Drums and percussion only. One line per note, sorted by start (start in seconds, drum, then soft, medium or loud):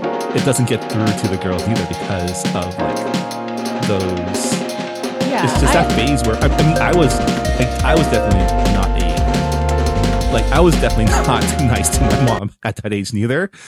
0.04 ride medium
0.12 snare soft
0.20 ride medium
0.20 tambourine medium
0.29 snare medium
0.38 snare loud
0.38 ride medium
0.55 ride medium
0.55 tambourine medium
0.73 ride medium
0.81 snare soft
0.81 tambourine soft
0.90 snare soft
0.90 ride medium
0.90 tambourine medium
0.98 snare soft
1.06 snare loud
1.06 ride medium
1.16 snare soft
1.24 snare medium
1.24 ride medium
1.24 tambourine medium
1.33 ride soft
1.33 tambourine soft
1.41 ride medium
1.51 snare soft
1.58 snare soft
1.58 ride medium
1.58 tambourine medium
1.68 snare soft
1.76 snare loud
1.76 ride medium
1.93 open hi-hat medium
1.93 tambourine medium
2.01 snare soft
2.11 ride medium
2.19 tambourine soft
2.27 ride medium
2.27 tambourine medium
2.45 snare loud
2.45 ride medium
2.54 snare soft
2.62 ride medium
2.62 tambourine medium
2.71 tambourine soft
2.79 ride medium
2.88 snare soft
2.96 ride medium
2.96 tambourine medium
3.06 snare medium
3.14 snare loud
3.14 ride medium
3.31 ride medium
3.31 tambourine medium
3.48 ride medium
3.57 snare soft
3.57 tambourine soft
3.65 snare soft
3.65 ride medium
3.65 tambourine medium
3.74 snare soft
3.82 snare loud
3.82 ride medium
3.92 snare soft
4.00 snare soft
4.00 ride medium
4.00 tambourine medium
4.09 ride soft
4.09 tambourine soft
4.17 ride medium
4.26 snare soft
4.34 snare medium
4.34 ride medium
4.34 tambourine medium
4.44 snare medium
4.44 ride medium
4.52 snare loud
4.52 snare medium
4.52 ride medium
4.61 snare loud
4.61 ride medium
4.69 open hi-hat medium
4.69 tambourine medium
4.78 snare soft
4.78 snare medium
4.87 ride medium
4.95 tambourine soft
5.03 snare medium
5.03 ride medium
5.03 tambourine medium
5.20 snare loud
5.20 ride medium
5.29 snare medium
5.29 ride medium
5.33 snare medium
5.33 ride medium
5.38 snare soft
5.38 ride medium
5.38 tambourine medium
5.47 snare medium
5.47 ride medium
5.47 tambourine soft
5.55 kick loud
5.55 closed hi-hat medium
5.55 crash loud
5.55 ride loud
5.64 snare medium
5.64 snare soft
5.72 closed hi-hat medium
5.72 ride medium
5.72 tambourine medium
5.82 snare medium
5.89 snare loud
5.89 closed hi-hat loud
5.89 ride medium
5.99 snare medium
5.99 tambourine soft
6.07 closed hi-hat medium
6.07 ride medium
6.07 tambourine medium
6.24 snare soft
6.24 closed hi-hat loud
6.24 ride medium
6.33 snare soft
6.33 tambourine soft
6.41 kick loud
6.41 snare soft
6.41 closed hi-hat medium
6.41 ride medium
6.41 tambourine medium
6.50 snare medium
6.58 snare loud
6.58 closed hi-hat loud
6.58 ride medium
6.67 snare medium
6.67 tambourine soft
6.76 snare soft
6.76 closed hi-hat medium
6.76 ride medium
6.76 tambourine medium
6.85 ride soft
6.93 closed hi-hat medium
6.93 ride loud
7.02 snare medium
7.02 tambourine soft
7.10 snare soft
7.10 closed hi-hat medium
7.10 ride medium
7.10 tambourine medium
7.19 snare soft
7.27 snare loud
7.27 closed hi-hat loud
7.27 ride medium
7.37 snare medium
7.37 tambourine soft
7.45 kick medium
7.45 closed hi-hat medium
7.45 open hi-hat medium
7.45 tambourine medium
7.55 snare soft
7.62 closed hi-hat medium
7.62 ride medium
7.71 tambourine soft
7.79 kick loud
7.79 closed hi-hat medium
7.79 ride medium
7.79 tambourine medium
7.97 snare loud
7.97 closed hi-hat medium
7.97 ride medium
8.06 snare soft
8.06 tambourine soft
8.14 closed hi-hat medium
8.14 ride medium
8.14 tambourine medium
8.31 kick loud
8.31 closed hi-hat medium
8.31 ride medium
8.40 snare soft
8.48 closed hi-hat medium
8.48 ride medium
8.48 tambourine medium
8.58 snare medium
8.65 snare loud
8.65 closed hi-hat medium
8.65 ride medium
8.75 snare medium
8.75 tambourine soft
8.83 closed hi-hat medium
8.83 ride medium
8.83 tambourine medium
9.00 snare soft
9.00 closed hi-hat medium
9.00 ride medium
9.09 snare soft
9.09 tambourine soft
9.17 kick loud
9.17 snare medium
9.17 closed hi-hat medium
9.17 ride medium
9.17 tambourine medium
9.27 snare medium
9.34 snare loud
9.34 closed hi-hat medium
9.34 ride loud
9.44 snare soft
9.44 tambourine soft
9.52 snare soft
9.52 closed hi-hat medium
9.52 ride medium
9.52 tambourine medium
9.61 ride soft
9.69 closed hi-hat medium
9.69 ride medium
9.78 snare medium
9.78 tambourine soft
9.85 snare soft
9.85 closed hi-hat medium
9.85 ride medium
9.85 tambourine medium
9.95 snare soft
10.03 snare loud
10.03 closed hi-hat medium
10.03 ride medium
10.13 snare medium
10.13 tambourine soft
10.21 kick medium
10.21 closed hi-hat medium
10.21 open hi-hat medium
10.21 tambourine medium
10.30 snare medium
10.38 closed hi-hat medium
10.38 ride medium
10.47 tambourine soft
10.55 kick loud
10.55 closed hi-hat medium
10.55 ride medium
10.55 tambourine medium
10.72 snare loud
10.72 closed hi-hat medium
10.72 ride medium
10.81 snare soft
10.81 tambourine soft
10.90 closed hi-hat medium
10.90 ride medium
10.90 tambourine medium
11.07 kick loud
11.07 closed hi-hat medium
11.07 ride medium
11.16 snare soft
11.24 closed hi-hat medium
11.24 ride medium
11.24 tambourine medium
11.34 snare medium
11.41 snare loud
11.41 closed hi-hat medium
11.41 ride medium
11.51 snare medium
11.51 tambourine soft
11.59 closed hi-hat medium
11.59 ride medium
11.59 tambourine medium
11.75 snare soft
11.75 closed hi-hat medium
11.75 ride loud
11.85 snare soft
11.85 tambourine soft
11.93 kick loud
11.93 snare medium
11.93 closed hi-hat medium
11.93 ride medium
11.93 tambourine medium
12.03 snare soft
12.10 snare loud
12.10 closed hi-hat medium
12.10 ride loud
12.19 snare soft
12.19 tambourine soft
12.27 snare medium
12.27 closed hi-hat medium
12.27 ride medium
12.27 tambourine medium